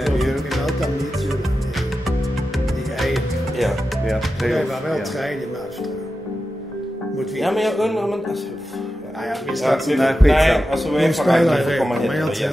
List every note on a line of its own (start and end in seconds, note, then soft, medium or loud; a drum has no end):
0.06 0.31 D2 medium
0.06 0.48 G3 medium
0.06 0.48 C4 medium
0.06 0.49 E4 medium
0.06 0.49 G4 medium
0.06 0.20 C5 medium
0.06 finger snap medium
0.06 kick loud
0.06 cross-stick medium
0.06 shaker soft
0.21 0.35 G4 medium
0.21 0.34 D5 medium
0.21 low conga medium
0.21 shaker medium
0.38 high conga medium
0.38 shaker medium
0.51 0.90 C2 loud
0.51 0.80 G3 medium
0.51 0.80 C4 medium
0.51 0.81 E4 medium
0.51 0.81 G4 medium
0.51 0.66 A4 medium
0.51 0.67 B4 medium
0.51 0.65 C5 medium
0.51 finger snap medium
0.51 cross-stick medium
0.51 clap medium
0.51 low conga medium
0.51 shaker medium
0.69 0.80 G4 medium
0.69 0.80 B4 medium
0.69 finger snap medium
0.69 cross-stick medium
0.69 shaker medium
0.83 0.98 A4 medium
0.83 0.96 C5 medium
0.83 0.96 E5 loud
0.83 shaker medium
1.00 high conga medium
1.00 shaker soft
1.14 1.38 G1 medium
1.14 1.29 G4 medium
1.14 1.27 B4 medium
1.14 1.27 D5 medium
1.14 open hi-hat medium
1.31 1.42 B4 medium
1.31 1.41 D5 medium
1.31 shaker medium
1.45 1.69 C2 medium
1.45 1.69 G4 medium
1.45 1.69 C5 medium
1.45 kick medium
1.45 shaker medium
1.62 shaker medium
1.75 2.00 B1 loud
1.75 1.91 A4 medium
1.75 clap medium
1.75 high conga medium
1.75 low conga medium
1.92 finger snap medium
1.92 cross-stick medium
1.92 mid tom loud
1.92 shaker medium
2.06 2.45 C2 loud
2.06 2.50 G3 loud
2.06 2.50 C4 medium
2.06 2.50 E4 medium
2.06 2.51 G4 loud
2.06 2.20 G4 medium
2.06 2.22 B4 loud
2.06 2.20 D5 loud
2.06 kick loud
2.06 low conga medium
2.06 shaker medium
2.24 shaker medium
2.37 2.51 A4 medium
2.37 2.51 C5 medium
2.37 high conga medium
2.37 shaker soft
2.54 2.79 D2 loud
2.54 2.96 G3 medium
2.54 2.96 C4 medium
2.54 2.96 E4 medium
2.54 2.96 G4 medium
2.54 2.67 C5 medium
2.54 finger snap medium
2.54 kick loud
2.54 cross-stick medium
2.54 shaker medium
2.68 2.82 E4 medium
2.68 2.82 A4 medium
2.68 low conga medium
2.68 shaker medium
2.85 high conga medium
2.85 shaker medium
2.99 3.24 C2 medium
2.99 3.28 G3 medium
2.99 3.28 C4 medium
2.99 3.28 E4 medium
2.99 3.28 G4 medium
2.99 3.13 G4 medium
2.99 3.12 B4 medium
2.99 3.15 B4 medium
2.99 finger snap medium
2.99 cross-stick medium
2.99 clap medium
2.99 low conga medium
2.99 shaker medium
3.16 3.28 E4 medium
3.16 3.27 G4 medium
3.16 finger snap medium
3.16 cross-stick medium
3.16 mid tom loud
3.16 shaker medium
3.30 3.44 E2 loud
3.30 3.46 C5 medium
3.30 shaker medium
3.47 3.59 F#4 medium
3.47 3.58 A4 medium
3.47 high conga medium
3.47 shaker soft
3.61 3.75 C2 medium
3.61 3.77 D5 medium
3.61 mid tom medium
3.61 open hi-hat medium
3.61 shaker medium
3.78 3.89 B1 medium
3.78 3.89 G4 medium
3.78 3.89 B4 medium
3.78 shaker medium
3.92 4.17 C2 medium
3.92 4.38 E5 medium
3.92 finger snap medium
3.92 cross-stick medium
3.92 shaker medium
4.09 shaker medium
4.23 4.48 F#1 medium
4.23 4.37 A4 medium
4.23 4.36 C5 medium
4.23 clap loud
4.23 high conga medium
4.23 low conga medium
4.23 shaker soft
4.40 finger snap medium
4.40 cross-stick medium
4.40 mid tom loud
4.40 shaker medium
4.54 4.77 G3 medium
4.54 4.77 A3 medium
4.54 4.77 D4 medium
4.54 4.77 G4 loud
4.54 4.69 G4 medium
5.02 5.23 G3 medium
5.02 5.24 A3 medium
5.02 5.24 D4 medium
5.02 5.24 G4 medium
5.02 5.15 A4 medium
5.34 5.46 A4 medium
5.48 5.62 B4 medium
5.77 6.01 G3 medium
5.77 6.01 A3 medium
5.77 6.01 D4 medium
5.77 6.01 G4 loud
5.77 6.24 A4 medium
6.25 6.47 G3 medium
6.25 6.47 A3 medium
6.25 6.47 D4 medium
6.25 6.47 G4 medium
6.72 6.86 G4 medium
7.01 7.24 G3 medium
7.01 7.25 A3 medium
7.01 7.25 D4 medium
7.01 7.25 G4 medium
7.01 7.17 G4 loud
7.49 7.71 G3 medium
7.49 7.71 A3 medium
7.49 7.71 D4 medium
7.49 7.71 G4 medium
7.49 7.62 B4 medium
7.81 7.93 A4 medium
7.95 8.09 A4 medium
8.25 8.48 G3 medium
8.25 8.48 A3 medium
8.25 8.48 D4 medium
8.25 8.48 G4 loud
8.25 8.71 G4 medium
8.73 8.94 G3 medium
8.73 8.95 A3 medium
8.73 8.95 D4 medium
8.73 8.95 G4 medium
9.19 9.33 A4 medium
9.48 9.72 G3 medium
9.48 9.72 C4 medium
9.48 9.72 E4 medium
9.48 9.72 G4 loud
9.48 9.62 G4 medium
9.48 9.64 G4 loud
9.48 9.62 C5 medium
9.80 9.93 C5 medium
9.80 9.93 E5 medium
9.96 10.18 G3 medium
9.96 10.18 C4 medium
9.96 10.18 E4 medium
9.96 10.19 G4 medium
9.96 10.09 A4 medium
10.29 10.40 A4 medium
10.42 10.55 B4 medium
10.42 10.57 B4 medium
10.42 10.55 D5 medium
10.72 10.96 G3 medium
10.72 10.96 C4 medium
10.72 10.96 E4 medium
10.72 10.96 G4 loud
10.72 10.86 G4 medium
10.72 10.86 C5 medium
10.72 11.18 C5 medium
11.03 11.17 G4 medium
11.03 11.17 B4 medium
11.20 11.42 G3 medium
11.20 11.42 C4 medium
11.20 11.42 E4 medium
11.20 11.42 G4 medium
11.34 11.59 E4 medium
11.34 11.58 A4 medium
11.67 11.81 D5 medium
11.96 12.19 G3 medium
11.96 12.20 C4 medium
11.96 12.20 E4 medium
11.96 12.20 G4 medium
11.96 12.10 G4 medium
11.96 12.09 C5 medium
11.96 12.12 C5 medium
12.27 12.34 C5 medium
12.27 12.34 E5 medium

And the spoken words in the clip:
eh, Och då jo. fick vi möta Midtjylland i, i EL-kval. Ja. Ja, Och det var vår ja. tredje match tror jag. Mot Ja men jag undrar men alltså... Nej, vi ska Ja, inte- vi- Nej. Nej, alltså De Uefa spelar ranking i får komma hit men och jag vara tror